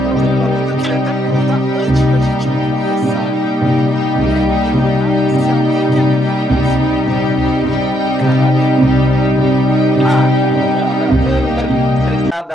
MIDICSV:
0, 0, Header, 1, 8, 480
1, 0, Start_track
1, 0, Key_signature, -3, "minor"
1, 0, Tempo, 576923
1, 1570, Time_signature, 4, 2, 24, 8
1, 10240, End_track
2, 0, Start_track
2, 0, Title_t, "Violin section"
2, 0, Program_c, 0, 48
2, 0, Note_on_c, 0, 67, 34
2, 0, Note_on_c, 0, 79, 32
2, 117, Note_off_c, 0, 67, 0
2, 118, Note_off_c, 0, 79, 0
2, 127, Note_on_c, 0, 67, 37
2, 128, Note_on_c, 0, 79, 32
2, 357, Note_off_c, 0, 79, 0
2, 359, Note_off_c, 0, 67, 0
2, 367, Note_on_c, 0, 79, 35
2, 369, Note_on_c, 0, 67, 36
2, 604, Note_off_c, 0, 67, 0
2, 604, Note_off_c, 0, 79, 0
2, 613, Note_on_c, 0, 67, 39
2, 615, Note_on_c, 0, 79, 39
2, 843, Note_off_c, 0, 67, 0
2, 848, Note_off_c, 0, 79, 0
2, 853, Note_on_c, 0, 67, 34
2, 856, Note_on_c, 0, 79, 36
2, 1079, Note_off_c, 0, 67, 0
2, 1079, Note_off_c, 0, 79, 0
2, 1089, Note_on_c, 0, 67, 35
2, 1089, Note_on_c, 0, 79, 41
2, 1318, Note_off_c, 0, 67, 0
2, 1318, Note_off_c, 0, 79, 0
2, 1328, Note_on_c, 0, 67, 41
2, 1328, Note_on_c, 0, 79, 36
2, 1564, Note_off_c, 0, 67, 0
2, 1564, Note_off_c, 0, 79, 0
2, 1572, Note_on_c, 0, 67, 38
2, 1573, Note_on_c, 0, 79, 40
2, 1803, Note_off_c, 0, 79, 0
2, 1804, Note_off_c, 0, 67, 0
2, 1813, Note_on_c, 0, 79, 38
2, 1814, Note_on_c, 0, 67, 35
2, 2037, Note_off_c, 0, 67, 0
2, 2038, Note_off_c, 0, 79, 0
2, 2047, Note_on_c, 0, 67, 41
2, 2048, Note_on_c, 0, 79, 41
2, 2275, Note_off_c, 0, 67, 0
2, 2278, Note_off_c, 0, 79, 0
2, 2285, Note_on_c, 0, 67, 40
2, 2288, Note_on_c, 0, 79, 41
2, 2514, Note_off_c, 0, 79, 0
2, 2516, Note_off_c, 0, 67, 0
2, 2524, Note_on_c, 0, 79, 40
2, 2526, Note_on_c, 0, 67, 46
2, 2758, Note_off_c, 0, 79, 0
2, 2760, Note_off_c, 0, 67, 0
2, 2768, Note_on_c, 0, 79, 39
2, 2770, Note_on_c, 0, 67, 39
2, 3001, Note_off_c, 0, 79, 0
2, 3002, Note_off_c, 0, 67, 0
2, 3011, Note_on_c, 0, 79, 45
2, 3012, Note_on_c, 0, 67, 40
2, 3235, Note_off_c, 0, 67, 0
2, 3235, Note_off_c, 0, 79, 0
2, 3245, Note_on_c, 0, 67, 42
2, 3245, Note_on_c, 0, 79, 42
2, 3479, Note_off_c, 0, 79, 0
2, 3482, Note_off_c, 0, 67, 0
2, 3489, Note_on_c, 0, 79, 47
2, 3492, Note_on_c, 0, 67, 49
2, 3722, Note_off_c, 0, 79, 0
2, 3726, Note_off_c, 0, 67, 0
2, 3732, Note_on_c, 0, 79, 41
2, 3735, Note_on_c, 0, 67, 42
2, 3966, Note_off_c, 0, 79, 0
2, 3967, Note_off_c, 0, 67, 0
2, 3976, Note_on_c, 0, 79, 43
2, 3977, Note_on_c, 0, 67, 43
2, 4204, Note_off_c, 0, 67, 0
2, 4204, Note_off_c, 0, 79, 0
2, 4213, Note_on_c, 0, 79, 45
2, 4214, Note_on_c, 0, 67, 47
2, 4442, Note_off_c, 0, 67, 0
2, 4443, Note_off_c, 0, 79, 0
2, 4452, Note_on_c, 0, 67, 49
2, 4453, Note_on_c, 0, 79, 52
2, 4681, Note_off_c, 0, 79, 0
2, 4683, Note_off_c, 0, 67, 0
2, 4691, Note_on_c, 0, 79, 44
2, 4693, Note_on_c, 0, 67, 45
2, 4922, Note_off_c, 0, 67, 0
2, 4922, Note_off_c, 0, 79, 0
2, 4932, Note_on_c, 0, 67, 46
2, 4932, Note_on_c, 0, 79, 44
2, 5163, Note_off_c, 0, 67, 0
2, 5164, Note_off_c, 0, 79, 0
2, 5173, Note_on_c, 0, 67, 48
2, 5174, Note_on_c, 0, 79, 47
2, 5396, Note_off_c, 0, 67, 0
2, 5398, Note_off_c, 0, 79, 0
2, 5406, Note_on_c, 0, 67, 50
2, 5408, Note_on_c, 0, 79, 52
2, 5641, Note_off_c, 0, 67, 0
2, 5642, Note_off_c, 0, 79, 0
2, 5651, Note_on_c, 0, 67, 47
2, 5652, Note_on_c, 0, 79, 45
2, 5881, Note_off_c, 0, 79, 0
2, 5882, Note_off_c, 0, 67, 0
2, 5891, Note_on_c, 0, 79, 44
2, 5892, Note_on_c, 0, 67, 49
2, 6120, Note_off_c, 0, 67, 0
2, 6125, Note_off_c, 0, 79, 0
2, 6130, Note_on_c, 0, 67, 48
2, 6134, Note_on_c, 0, 79, 46
2, 6357, Note_off_c, 0, 79, 0
2, 6359, Note_off_c, 0, 67, 0
2, 6367, Note_on_c, 0, 79, 51
2, 6369, Note_on_c, 0, 67, 46
2, 6596, Note_off_c, 0, 67, 0
2, 6596, Note_off_c, 0, 79, 0
2, 6606, Note_on_c, 0, 67, 50
2, 6606, Note_on_c, 0, 79, 46
2, 6838, Note_off_c, 0, 67, 0
2, 6838, Note_off_c, 0, 79, 0
2, 6848, Note_on_c, 0, 67, 51
2, 6848, Note_on_c, 0, 79, 48
2, 7084, Note_off_c, 0, 67, 0
2, 7084, Note_off_c, 0, 79, 0
2, 7093, Note_on_c, 0, 79, 45
2, 7095, Note_on_c, 0, 67, 47
2, 7326, Note_off_c, 0, 79, 0
2, 7327, Note_off_c, 0, 67, 0
2, 7336, Note_on_c, 0, 67, 49
2, 7337, Note_on_c, 0, 79, 48
2, 7561, Note_off_c, 0, 67, 0
2, 7565, Note_off_c, 0, 79, 0
2, 7571, Note_on_c, 0, 67, 42
2, 7575, Note_on_c, 0, 79, 40
2, 7795, Note_off_c, 0, 67, 0
2, 7797, Note_off_c, 0, 79, 0
2, 7805, Note_on_c, 0, 67, 43
2, 7807, Note_on_c, 0, 79, 42
2, 8035, Note_off_c, 0, 67, 0
2, 8038, Note_off_c, 0, 79, 0
2, 8045, Note_on_c, 0, 67, 42
2, 8048, Note_on_c, 0, 79, 47
2, 8272, Note_off_c, 0, 79, 0
2, 8273, Note_off_c, 0, 67, 0
2, 8282, Note_on_c, 0, 79, 50
2, 8283, Note_on_c, 0, 67, 50
2, 8521, Note_off_c, 0, 67, 0
2, 8521, Note_off_c, 0, 79, 0
2, 8530, Note_on_c, 0, 79, 42
2, 8531, Note_on_c, 0, 67, 43
2, 8755, Note_off_c, 0, 67, 0
2, 8756, Note_off_c, 0, 79, 0
2, 8765, Note_on_c, 0, 67, 45
2, 8766, Note_on_c, 0, 79, 47
2, 8996, Note_off_c, 0, 67, 0
2, 8996, Note_off_c, 0, 79, 0
2, 9006, Note_on_c, 0, 67, 44
2, 9006, Note_on_c, 0, 79, 42
2, 9238, Note_off_c, 0, 67, 0
2, 9239, Note_off_c, 0, 79, 0
2, 9248, Note_on_c, 0, 67, 45
2, 9249, Note_on_c, 0, 79, 47
2, 9479, Note_off_c, 0, 67, 0
2, 9479, Note_off_c, 0, 79, 0
2, 9489, Note_on_c, 0, 67, 41
2, 9489, Note_on_c, 0, 79, 37
2, 9720, Note_off_c, 0, 79, 0
2, 9722, Note_off_c, 0, 67, 0
2, 9730, Note_on_c, 0, 79, 37
2, 9732, Note_on_c, 0, 67, 39
2, 9957, Note_off_c, 0, 67, 0
2, 9959, Note_off_c, 0, 79, 0
2, 9967, Note_on_c, 0, 67, 37
2, 9969, Note_on_c, 0, 79, 42
2, 10193, Note_off_c, 0, 67, 0
2, 10195, Note_off_c, 0, 79, 0
2, 10203, Note_on_c, 0, 67, 39
2, 10205, Note_on_c, 0, 79, 39
2, 10240, Note_off_c, 0, 67, 0
2, 10240, Note_off_c, 0, 79, 0
2, 10240, End_track
3, 0, Start_track
3, 0, Title_t, "Analog synth pad"
3, 0, Program_c, 1, 89
3, 0, Note_on_c, 1, 55, 60
3, 0, Note_on_c, 1, 60, 57
3, 0, Note_on_c, 1, 67, 56
3, 0, Note_on_c, 1, 75, 60
3, 1539, Note_off_c, 1, 55, 0
3, 1540, Note_off_c, 1, 67, 0
3, 1540, Note_off_c, 1, 75, 0
3, 1541, Note_off_c, 1, 60, 0
3, 1566, Note_on_c, 1, 55, 59
3, 1566, Note_on_c, 1, 75, 64
3, 1568, Note_on_c, 1, 58, 62
3, 1568, Note_on_c, 1, 67, 59
3, 5375, Note_off_c, 1, 55, 0
3, 5375, Note_off_c, 1, 67, 0
3, 5375, Note_off_c, 1, 75, 0
3, 5404, Note_on_c, 1, 67, 63
3, 5406, Note_on_c, 1, 55, 65
3, 5407, Note_on_c, 1, 75, 63
3, 5408, Note_on_c, 1, 60, 66
3, 5409, Note_off_c, 1, 58, 0
3, 9214, Note_off_c, 1, 67, 0
3, 9215, Note_off_c, 1, 55, 0
3, 9215, Note_off_c, 1, 75, 0
3, 9246, Note_on_c, 1, 67, 63
3, 9246, Note_on_c, 1, 75, 64
3, 9248, Note_on_c, 1, 55, 66
3, 9249, Note_off_c, 1, 60, 0
3, 9253, Note_on_c, 1, 58, 62
3, 10240, Note_off_c, 1, 55, 0
3, 10240, Note_off_c, 1, 58, 0
3, 10240, Note_off_c, 1, 67, 0
3, 10240, Note_off_c, 1, 75, 0
3, 10240, End_track
4, 0, Start_track
4, 0, Title_t, "Viola section"
4, 0, Program_c, 2, 48
4, 0, Note_on_c, 2, 55, 33
4, 0, Note_on_c, 2, 63, 31
4, 122, Note_off_c, 2, 55, 0
4, 123, Note_off_c, 2, 63, 0
4, 132, Note_on_c, 2, 55, 36
4, 133, Note_on_c, 2, 63, 36
4, 366, Note_off_c, 2, 55, 0
4, 367, Note_off_c, 2, 63, 0
4, 378, Note_on_c, 2, 63, 32
4, 379, Note_on_c, 2, 55, 32
4, 601, Note_off_c, 2, 55, 0
4, 601, Note_off_c, 2, 63, 0
4, 611, Note_on_c, 2, 55, 36
4, 611, Note_on_c, 2, 63, 36
4, 839, Note_off_c, 2, 55, 0
4, 839, Note_off_c, 2, 63, 0
4, 849, Note_on_c, 2, 55, 35
4, 849, Note_on_c, 2, 63, 35
4, 1077, Note_off_c, 2, 55, 0
4, 1078, Note_off_c, 2, 63, 0
4, 1087, Note_on_c, 2, 55, 38
4, 1088, Note_on_c, 2, 63, 34
4, 1321, Note_off_c, 2, 55, 0
4, 1321, Note_off_c, 2, 63, 0
4, 1331, Note_on_c, 2, 55, 38
4, 1331, Note_on_c, 2, 63, 36
4, 1558, Note_off_c, 2, 55, 0
4, 1559, Note_off_c, 2, 63, 0
4, 1568, Note_on_c, 2, 55, 43
4, 1569, Note_on_c, 2, 63, 45
4, 1800, Note_off_c, 2, 63, 0
4, 1801, Note_off_c, 2, 55, 0
4, 1810, Note_on_c, 2, 63, 38
4, 1811, Note_on_c, 2, 55, 36
4, 2036, Note_off_c, 2, 63, 0
4, 2037, Note_off_c, 2, 55, 0
4, 2046, Note_on_c, 2, 63, 39
4, 2047, Note_on_c, 2, 55, 40
4, 2275, Note_off_c, 2, 63, 0
4, 2276, Note_off_c, 2, 55, 0
4, 2285, Note_on_c, 2, 63, 34
4, 2286, Note_on_c, 2, 55, 39
4, 2513, Note_off_c, 2, 55, 0
4, 2514, Note_off_c, 2, 63, 0
4, 2523, Note_on_c, 2, 55, 41
4, 2524, Note_on_c, 2, 63, 41
4, 2756, Note_off_c, 2, 55, 0
4, 2756, Note_off_c, 2, 63, 0
4, 2766, Note_on_c, 2, 55, 40
4, 2766, Note_on_c, 2, 63, 41
4, 2996, Note_off_c, 2, 63, 0
4, 2997, Note_off_c, 2, 55, 0
4, 3006, Note_on_c, 2, 63, 42
4, 3007, Note_on_c, 2, 55, 42
4, 3233, Note_off_c, 2, 55, 0
4, 3233, Note_off_c, 2, 63, 0
4, 3243, Note_on_c, 2, 55, 44
4, 3243, Note_on_c, 2, 63, 44
4, 3474, Note_off_c, 2, 55, 0
4, 3475, Note_off_c, 2, 63, 0
4, 3484, Note_on_c, 2, 55, 52
4, 3485, Note_on_c, 2, 63, 49
4, 3715, Note_off_c, 2, 55, 0
4, 3715, Note_off_c, 2, 63, 0
4, 3725, Note_on_c, 2, 55, 43
4, 3725, Note_on_c, 2, 63, 45
4, 3954, Note_off_c, 2, 55, 0
4, 3956, Note_off_c, 2, 63, 0
4, 3964, Note_on_c, 2, 55, 47
4, 3966, Note_on_c, 2, 63, 44
4, 4197, Note_off_c, 2, 55, 0
4, 4198, Note_off_c, 2, 63, 0
4, 4207, Note_on_c, 2, 55, 41
4, 4208, Note_on_c, 2, 63, 42
4, 4433, Note_off_c, 2, 63, 0
4, 4435, Note_off_c, 2, 55, 0
4, 4443, Note_on_c, 2, 63, 42
4, 4445, Note_on_c, 2, 55, 46
4, 4678, Note_off_c, 2, 55, 0
4, 4679, Note_off_c, 2, 63, 0
4, 4688, Note_on_c, 2, 55, 43
4, 4689, Note_on_c, 2, 63, 49
4, 4915, Note_off_c, 2, 55, 0
4, 4916, Note_off_c, 2, 63, 0
4, 4925, Note_on_c, 2, 55, 46
4, 4926, Note_on_c, 2, 63, 46
4, 5156, Note_off_c, 2, 63, 0
4, 5157, Note_off_c, 2, 55, 0
4, 5166, Note_on_c, 2, 63, 45
4, 5167, Note_on_c, 2, 55, 50
4, 5395, Note_off_c, 2, 63, 0
4, 5397, Note_off_c, 2, 55, 0
4, 5405, Note_on_c, 2, 63, 56
4, 5407, Note_on_c, 2, 55, 54
4, 5634, Note_off_c, 2, 55, 0
4, 5635, Note_off_c, 2, 63, 0
4, 5644, Note_on_c, 2, 55, 45
4, 5645, Note_on_c, 2, 63, 44
4, 5875, Note_off_c, 2, 55, 0
4, 5876, Note_off_c, 2, 63, 0
4, 5885, Note_on_c, 2, 55, 50
4, 5886, Note_on_c, 2, 63, 45
4, 6123, Note_off_c, 2, 55, 0
4, 6123, Note_off_c, 2, 63, 0
4, 6133, Note_on_c, 2, 55, 47
4, 6135, Note_on_c, 2, 63, 45
4, 6363, Note_off_c, 2, 55, 0
4, 6363, Note_off_c, 2, 63, 0
4, 6373, Note_on_c, 2, 55, 46
4, 6373, Note_on_c, 2, 63, 45
4, 6597, Note_off_c, 2, 55, 0
4, 6598, Note_off_c, 2, 63, 0
4, 6607, Note_on_c, 2, 55, 49
4, 6608, Note_on_c, 2, 63, 48
4, 6836, Note_off_c, 2, 63, 0
4, 6838, Note_off_c, 2, 55, 0
4, 6846, Note_on_c, 2, 63, 45
4, 6848, Note_on_c, 2, 55, 42
4, 7083, Note_off_c, 2, 63, 0
4, 7084, Note_off_c, 2, 55, 0
4, 7093, Note_on_c, 2, 55, 47
4, 7093, Note_on_c, 2, 63, 42
4, 7319, Note_off_c, 2, 63, 0
4, 7320, Note_off_c, 2, 55, 0
4, 7329, Note_on_c, 2, 63, 54
4, 7330, Note_on_c, 2, 55, 54
4, 7560, Note_off_c, 2, 55, 0
4, 7560, Note_off_c, 2, 63, 0
4, 7570, Note_on_c, 2, 55, 45
4, 7570, Note_on_c, 2, 63, 45
4, 7797, Note_off_c, 2, 63, 0
4, 7798, Note_off_c, 2, 55, 0
4, 7807, Note_on_c, 2, 63, 46
4, 7808, Note_on_c, 2, 55, 48
4, 8043, Note_off_c, 2, 63, 0
4, 8044, Note_off_c, 2, 55, 0
4, 8055, Note_on_c, 2, 55, 45
4, 8055, Note_on_c, 2, 63, 42
4, 8280, Note_off_c, 2, 55, 0
4, 8281, Note_off_c, 2, 63, 0
4, 8290, Note_on_c, 2, 55, 44
4, 8291, Note_on_c, 2, 63, 44
4, 8522, Note_off_c, 2, 63, 0
4, 8525, Note_off_c, 2, 55, 0
4, 8532, Note_on_c, 2, 63, 42
4, 8534, Note_on_c, 2, 55, 42
4, 8758, Note_off_c, 2, 63, 0
4, 8760, Note_off_c, 2, 55, 0
4, 8768, Note_on_c, 2, 63, 40
4, 8770, Note_on_c, 2, 55, 40
4, 8995, Note_off_c, 2, 63, 0
4, 8996, Note_off_c, 2, 55, 0
4, 9005, Note_on_c, 2, 63, 40
4, 9006, Note_on_c, 2, 55, 44
4, 9243, Note_off_c, 2, 55, 0
4, 9243, Note_off_c, 2, 63, 0
4, 9251, Note_on_c, 2, 58, 49
4, 9253, Note_on_c, 2, 63, 50
4, 9479, Note_off_c, 2, 63, 0
4, 9480, Note_off_c, 2, 58, 0
4, 9489, Note_on_c, 2, 63, 39
4, 9490, Note_on_c, 2, 58, 40
4, 9716, Note_off_c, 2, 63, 0
4, 9718, Note_off_c, 2, 58, 0
4, 9726, Note_on_c, 2, 63, 42
4, 9728, Note_on_c, 2, 58, 42
4, 9959, Note_off_c, 2, 58, 0
4, 9959, Note_off_c, 2, 63, 0
4, 9969, Note_on_c, 2, 58, 38
4, 9969, Note_on_c, 2, 63, 33
4, 10197, Note_off_c, 2, 63, 0
4, 10199, Note_off_c, 2, 58, 0
4, 10207, Note_on_c, 2, 63, 36
4, 10209, Note_on_c, 2, 58, 38
4, 10240, Note_off_c, 2, 58, 0
4, 10240, Note_off_c, 2, 63, 0
4, 10240, End_track
5, 0, Start_track
5, 0, Title_t, "French horn section"
5, 0, Program_c, 3, 60
5, 0, Note_on_c, 3, 55, 39
5, 0, Note_on_c, 3, 63, 41
5, 1533, Note_off_c, 3, 55, 0
5, 1533, Note_off_c, 3, 63, 0
5, 1575, Note_on_c, 3, 55, 46
5, 1577, Note_on_c, 3, 63, 47
5, 5264, Note_off_c, 3, 55, 0
5, 5264, Note_off_c, 3, 63, 0
5, 5405, Note_on_c, 3, 63, 59
5, 5408, Note_on_c, 3, 55, 60
5, 9214, Note_off_c, 3, 63, 0
5, 9216, Note_off_c, 3, 55, 0
5, 9241, Note_on_c, 3, 63, 54
5, 9243, Note_on_c, 3, 55, 54
5, 10240, Note_off_c, 3, 55, 0
5, 10240, Note_off_c, 3, 63, 0
5, 10240, End_track
6, 0, Start_track
6, 0, Title_t, "Cello section"
6, 0, Program_c, 4, 48
6, 131, Note_on_c, 4, 48, 45
6, 532, Note_off_c, 4, 48, 0
6, 607, Note_on_c, 4, 48, 48
6, 1010, Note_off_c, 4, 48, 0
6, 1088, Note_on_c, 4, 48, 45
6, 1491, Note_off_c, 4, 48, 0
6, 1567, Note_on_c, 4, 48, 53
6, 1970, Note_off_c, 4, 48, 0
6, 2049, Note_on_c, 4, 48, 50
6, 2451, Note_off_c, 4, 48, 0
6, 2530, Note_on_c, 4, 48, 52
6, 2932, Note_off_c, 4, 48, 0
6, 3011, Note_on_c, 4, 48, 56
6, 3412, Note_off_c, 4, 48, 0
6, 3484, Note_on_c, 4, 48, 62
6, 3888, Note_off_c, 4, 48, 0
6, 3962, Note_on_c, 4, 48, 61
6, 4367, Note_off_c, 4, 48, 0
6, 4445, Note_on_c, 4, 48, 57
6, 4849, Note_off_c, 4, 48, 0
6, 4928, Note_on_c, 4, 48, 59
6, 5330, Note_off_c, 4, 48, 0
6, 5406, Note_on_c, 4, 48, 62
6, 5810, Note_off_c, 4, 48, 0
6, 5888, Note_on_c, 4, 48, 57
6, 6291, Note_off_c, 4, 48, 0
6, 6368, Note_on_c, 4, 48, 63
6, 6771, Note_off_c, 4, 48, 0
6, 6846, Note_on_c, 4, 48, 64
6, 7249, Note_off_c, 4, 48, 0
6, 7329, Note_on_c, 4, 48, 59
6, 7731, Note_off_c, 4, 48, 0
6, 7810, Note_on_c, 4, 48, 58
6, 8212, Note_off_c, 4, 48, 0
6, 8286, Note_on_c, 4, 48, 55
6, 8690, Note_off_c, 4, 48, 0
6, 8766, Note_on_c, 4, 48, 57
6, 9170, Note_off_c, 4, 48, 0
6, 9247, Note_on_c, 4, 48, 58
6, 9650, Note_off_c, 4, 48, 0
6, 9729, Note_on_c, 4, 48, 50
6, 10131, Note_off_c, 4, 48, 0
6, 10209, Note_on_c, 4, 48, 46
6, 10240, Note_off_c, 4, 48, 0
6, 10240, End_track
7, 0, Start_track
7, 0, Title_t, "Double bass section"
7, 0, Program_c, 5, 48
7, 1566, Note_on_c, 5, 36, 51
7, 1970, Note_off_c, 5, 36, 0
7, 3487, Note_on_c, 5, 36, 58
7, 3890, Note_off_c, 5, 36, 0
7, 5408, Note_on_c, 5, 36, 59
7, 5811, Note_off_c, 5, 36, 0
7, 7329, Note_on_c, 5, 36, 61
7, 7731, Note_off_c, 5, 36, 0
7, 9248, Note_on_c, 5, 36, 55
7, 9650, Note_off_c, 5, 36, 0
7, 10240, End_track
8, 0, Start_track
8, 0, Title_t, "Taiko and cinematic ensemble drums"
8, 1570, Note_on_c, 9, 41, 43
8, 1653, Note_off_c, 9, 41, 0
8, 5412, Note_on_c, 9, 41, 51
8, 5495, Note_off_c, 9, 41, 0
8, 6133, Note_on_c, 9, 41, 31
8, 6216, Note_off_c, 9, 41, 0
8, 9250, Note_on_c, 9, 41, 55
8, 9333, Note_off_c, 9, 41, 0
8, 9971, Note_on_c, 9, 41, 30
8, 10054, Note_off_c, 9, 41, 0
8, 10240, End_track
0, 0, End_of_file